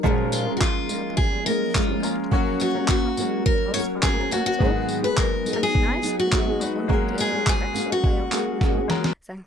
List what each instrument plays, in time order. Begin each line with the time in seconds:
Already playing: ambient pad C#4
0.03 nylon-string guitar A#2 F3 G#3 C#4 F4 A#4, ambient pad F3 A#3 G#4, grand piano G#3 C#4 F4 A#4, kick
0.32 steel-string acoustic guitar F4, tambourine
0.46 nylon-string guitar G#3 C#4 F4 A#4
0.57 steel-string acoustic guitar F#4
0.61 steel-string acoustic guitar F4, kick, clap
0.89 nylon-string guitar G#3 C#4 F4 A#4, tambourine
1.17 steel-string acoustic guitar G#4, kick
1.46 nylon-string guitar G#3 C#4 F4 A#4, steel-string acoustic guitar A#4, tambourine
1.74 nylon-string guitar G#3 C#4 F4 A#4, steel-string acoustic guitar F4, kick, clap
1.88 nylon-string guitar G#3 C#4 F4 A#4
2.03 grand piano G#3 C#4 F4 A#4, tambourine
2.31 nylon-string guitar F#3 C#4 F#4 A#4, ambient pad F#3 A#4, grand piano A#3 C#4 F#4 C#5, kick
2.60 steel-string acoustic guitar F#4, tambourine
2.74 nylon-string guitar C#4 F#4 A#4
2.88 steel-string acoustic guitar F#4, kick, clap
3.17 nylon-string guitar F#3 C#4 F#4 A#4, tambourine
3.46 steel-string acoustic guitar A#4, kick
3.74 nylon-string guitar F#3 C#4 F#4 A#4, steel-string acoustic guitar C#5, tambourine
4.02 nylon-string guitar F#3 C#4 F#4 A#4, steel-string acoustic guitar G#4, kick, clap
4.16 nylon-string guitar C#4 F#4 A#4
4.31 grand piano A#3 C#4 F#4 C#5, steel-string acoustic guitar F#4, tambourine
4.46 steel-string acoustic guitar F#4
4.60 nylon-string guitar G#2 D#3 F#3 B3 D#4 G#4, grand piano G#3 D#4 F#4 A#4, ambient pad B3 D#4 G#4, kick
4.69 grand piano B3
4.89 tambourine
5.02 nylon-string guitar F#3 B3 D#4 G#4, steel-string acoustic guitar B4
5.17 steel-string acoustic guitar A#4, kick, clap
5.45 nylon-string guitar F#3 B3 D#4 G#4, tambourine
5.53 steel-string acoustic guitar A#4
5.63 steel-string acoustic guitar G#4
5.75 kick
6.02 nylon-string guitar F#3 B3 D#4 G#4, tambourine
6.19 steel-string acoustic guitar F#4
6.31 nylon-string guitar F#3 B3 D#4 G#4, steel-string acoustic guitar F#4, kick, clap
6.46 nylon-string guitar F#3 B3 D#4 G#4
6.60 grand piano G#3 D#4 F#4 B4, tambourine
6.88 nylon-string guitar F#3 A#3 C#4 F#4 G#4, grand piano G#3 C#4 F#4 A#4, ambient pad A#3 C#4 G#4, kick
7.18 steel-string acoustic guitar G#4, tambourine
7.32 nylon-string guitar C#4 F#4 G#4
7.47 steel-string acoustic guitar G#4, kick, clap
7.74 nylon-string guitar A#3 C#4 F#4 G#4, tambourine
7.92 steel-string acoustic guitar F#4
8.04 kick
8.31 nylon-string guitar A#3 C#4 F#4 G#4, clap, tambourine
8.60 nylon-string guitar A#3 C#4 F#4 G#4, kick, snare
8.75 nylon-string guitar C#4 F#4 G#4
8.88 grand piano G#3 C#4 F#4 A#4, snare
9.04 snare